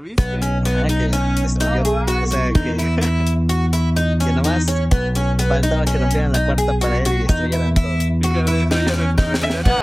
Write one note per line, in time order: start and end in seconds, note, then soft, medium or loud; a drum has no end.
0.18 2.51 B1 medium
0.18 0.33 B3 medium
0.18 kick medium
0.18 closed hi-hat medium
0.42 0.57 C#4 medium
0.42 closed hi-hat soft
0.65 0.81 B3 medium
0.65 closed hi-hat medium
0.89 1.05 D#4 medium
0.89 closed hi-hat soft
1.13 1.44 C#4 medium
1.13 closed hi-hat medium
1.37 closed hi-hat soft
1.60 1.76 D#4 medium
1.60 closed hi-hat medium
1.85 2.00 G#4 soft
1.85 closed hi-hat soft
2.07 2.23 F#4 medium
2.07 closed hi-hat medium
2.31 2.46 F#4 medium
2.31 closed hi-hat soft
2.55 4.88 E2 medium
2.55 2.70 D#4 medium
2.55 kick medium
2.55 closed hi-hat medium
2.78 2.94 E4 medium
2.78 closed hi-hat soft
3.01 3.33 E4 medium
3.01 closed hi-hat medium
3.27 closed hi-hat soft
3.49 3.65 F#4 medium
3.49 closed hi-hat medium
3.73 3.89 E4 medium
3.73 closed hi-hat soft
3.96 4.12 D#4 medium
3.96 closed hi-hat medium
4.20 4.36 C#4 medium
4.20 closed hi-hat soft
4.44 4.60 D#4 medium
4.44 closed hi-hat medium
4.68 4.83 C#4 medium
4.68 closed hi-hat soft
4.91 7.24 B1 medium
4.91 5.07 B3 medium
4.91 kick medium
4.91 closed hi-hat medium
5.15 5.31 C#4 medium
5.15 closed hi-hat soft
5.39 5.54 B3 medium
5.39 closed hi-hat medium
5.63 5.78 D#4 medium
5.63 closed hi-hat soft
5.87 6.18 C#4 medium
5.87 closed hi-hat medium
6.11 closed hi-hat soft
6.34 6.50 D#4 medium
6.34 closed hi-hat medium
6.58 6.73 G#4 medium
6.58 closed hi-hat medium
6.81 6.97 F#4 medium
6.81 closed hi-hat medium
7.05 7.21 F#4 medium
7.05 closed hi-hat medium
7.29 9.62 E2 medium
7.29 7.44 D#4 medium
7.29 kick medium
7.29 closed hi-hat medium
7.52 7.68 E4 medium
7.52 closed hi-hat soft
7.76 8.07 E4 medium
7.76 kick medium
7.76 closed hi-hat medium
8.00 closed hi-hat soft
8.23 8.39 F#4 medium
8.23 closed hi-hat medium
8.47 8.63 E4 medium
8.47 closed hi-hat soft
8.71 8.86 D#4 medium
8.71 snare soft
8.87 snare soft
8.94 9.09 C#4 medium
9.18 9.33 D#4 medium
9.18 kick medium
9.18 snare soft
9.34 snare medium
9.41 9.57 C#4 medium
9.41 9.54 E5 medium
9.50 snare medium
9.65 9.76 B1 medium
9.65 9.81 B3 medium
9.65 9.81 F#5 medium
9.65 kick medium
9.65 crash medium
9.78 9.81 B1 medium